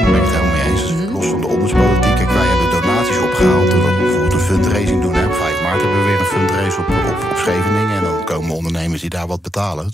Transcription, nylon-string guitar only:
X:1
M:3/4
L:1/8
Q:1/4=107
K:Bm
V:1 name="Nylon-string guitar"
[F,,C,E,^A,CF] z [E,A,CF] z [E,A,CF] [E,A,CF] | [B,,F,B,DFc] z [B,DFc] z [B,DFc] [B,DFc] | [B,,F,B,DFc] z [B,DFc] z [B,DFc] [B,DFc] | [K:D] [D,DFA] z [D,DFA] z [D,DFA] z |
[A,,A,CEA] z [A,CEA] z [A,CEA] z |]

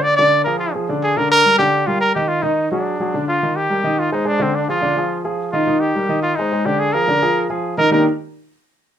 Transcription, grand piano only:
X:1
M:4/4
L:1/8
Q:1/4=213
K:Eb
V:1 name="Grand piano"
[D,Dd] [D,Dd]2 [F,FA]2 [F,FA] [D,Dd]2 | [D,Dd]2 [G,GB] [D,Dd]2 [G,GB]2 [E,Ee]- | [E,Ee] [E,Ee]2 [_G,_GA]2 [^F,^FA] [D,Dd]2 | [E,Ee]2 [G,GB] [E,Ee]2 [A,Ac] [A,Ac] [D,Dd]- |
[D,Dd] [F,FA] [D,Dd] [F,FA]2 [F,FA]2 [E,Ee] | [E,Ee]2 [G,GB] [E,Ee]2 [A,Ac] [A,Ac] [D,Dd]- | [D,Dd] [F,FA] [D,Dd] [F,FA]2 [F,FA]2 [E,Ee] | [E,B,DEGB] z6 z |]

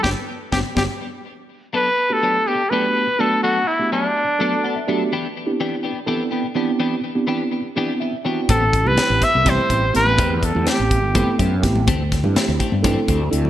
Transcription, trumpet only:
X:1
M:7/8
L:1/16
Q:1/4=124
K:G
V:1 name="Trumpet"
G2 z2 G2 G2 z6 | B3 A3 G2 B4 A2 | F2 E2 D8 z2 | z12 z2 |
z12 z2 | A3 B3 e2 c4 B2- | B3/2 B/2 A2 G6 z4 | z12 z2 |]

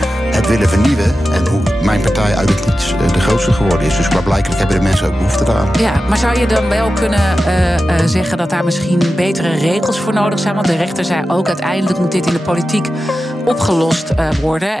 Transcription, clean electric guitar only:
X:1
M:4/4
L:1/8
Q:1/4=147
K:Cm
V:1 name="Clean electric guitar"
[Eceg]3 e3 e2 | F c3 c f F c | f3 f3 f2 | E c3 c e E c |
g3 e3 e2 | z8 | z8 | z8 |
z8 |]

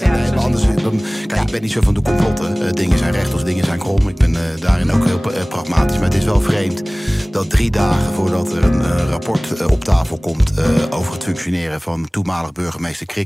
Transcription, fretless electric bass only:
X:1
M:4/4
L:1/16
Q:"Swing 16ths" 1/4=84
K:Fm
V:1 name="Fretless electric bass" clef=bass
F,,,3 z4 A,,, z2 F,,,3 z3 | C,,3 z4 B,,, z2 G,,,2 z4 | F,,,3 z4 A,,, z2 F,,,3 z3 | C,,3 z4 B,,, z2 G,,,2 z4 |]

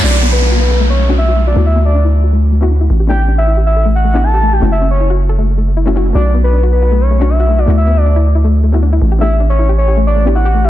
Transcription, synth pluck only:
X:1
M:4/4
L:1/16
Q:1/4=157
K:Bm
V:1 name="Synth pluck"
[A,CDF]8- [A,CDF]3 [A,CDF] z4 | [A,B,EF]8- [A,B,EF]3 [A,B,EF] z4 | [B,DEG]8- [B,DEG]3 [B,DEG] z4 | [A,CEF]8- [A,CEF]3 z2 [A,CEF] [A,CEF]2 |
[A,CDF]8- [A,CDF]3 [A,CDF] z4 | [A,B,EF]8- [A,B,EF]3 [A,B,EF] z4 | [B,DEG]8- [B,DEG]3 [B,DEG] z4 |]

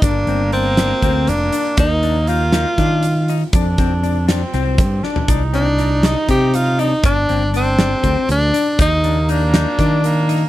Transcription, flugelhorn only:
X:1
M:7/8
L:1/8
Q:1/4=120
K:Gphr
V:1 name="Flugelhorn"
B,6- B, | B,6 z | D3 C3 D | E6- E |
D6 z | B,4- B, B,2 |]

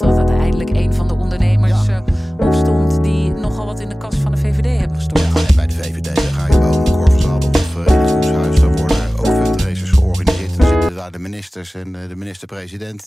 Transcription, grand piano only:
X:1
M:4/4
L:1/8
Q:"Swing 16ths" 1/4=88
K:E
V:1 name="Grand piano"
[G,B,DF]6- [G,B,DF] [A,CDF]- | [A,CDF]6- [A,CDF] z | z3 [G,B,DF]3 z [A,CDF]- | [A,CDF]2 z [A,CDF] z3 [B,DEG] |]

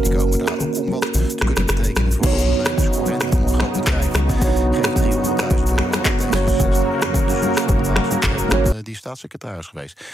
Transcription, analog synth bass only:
X:1
M:4/4
L:1/16
Q:"Swing 16ths" 1/4=110
K:B
V:1 name="Analog synth bass" clef=bass
F,,,3 z4 z A,,, z A,,, F,,, F,,,2 A,,,2 | B,,,3 z4 z B,,,3 z C,,2 C,,2 | B,,,3 z4 z B,,,3 z3 F,,,2- | F,,,3 z4 z F,,,3 z F,,,2 G,,,2 |]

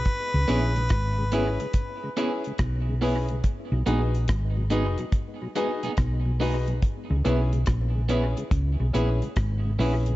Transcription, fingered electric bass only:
X:1
M:4/4
L:1/16
Q:"Swing 16ths" 1/4=71
K:C#dor
V:1 name="Fingered electric bass" clef=bass
z C,, A,,,2 G,,,3 z4 z B,,,4 | z B,,, A,,,2 G,,,3 z4 z B,,,4 | z C,, B,,,2 A,,,3 z C,, B,,, A,,, z G,,,2 A,,,2 |]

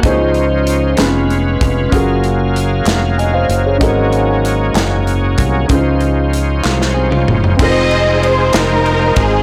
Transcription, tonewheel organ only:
X:1
M:6/8
L:1/8
Q:3/8=63
K:Db
V:1 name="Tonewheel organ"
[_F,=F,DEc]3 [A,DF_c]3 | [G,B,Af]6 | [G,B,D=GA]6 | [E,F,DEc]6 |
[A,CEFc]6 |]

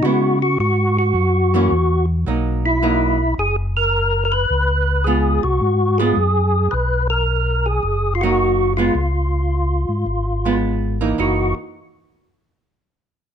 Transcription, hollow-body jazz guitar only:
X:1
M:4/4
L:1/8
Q:"Swing" 1/4=108
K:F#
V:1 name="Hollow-body jazz guitar"
[G,B,=E] z4 [=E,A,C] z2 | [F,A,D]2 [F,A,D] z4 z | z2 [G,B,E] z2 [G,B,E] z2 | z4 z [F,A,D]2 [G,B,E] |
z4 z [G,B,E]2 [=E,A,D] | [=E,A,D] z6 z |]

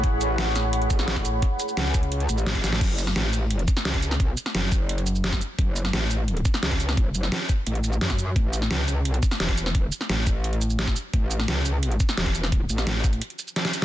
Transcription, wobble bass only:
X:1
M:4/4
L:1/8
Q:1/4=173
K:F#m
V:1 name="Wobble bass" clef=bass
A,,,8 | z2 C,,3 A,,,3 | F,,,2 A,,,3 z C,,2- | C,, z F,,,4- F,,, z |
F,,,2 A,,,3 z C,,2- | C,, F,,, z2 A,,,2 F,,2 | A,,,2 C,,3 z E,,,2- | E,,, z A,,,4- A,,, z |
A,,,2 C,,3 z E,,,2- | E,,, A,,,3 z4 |]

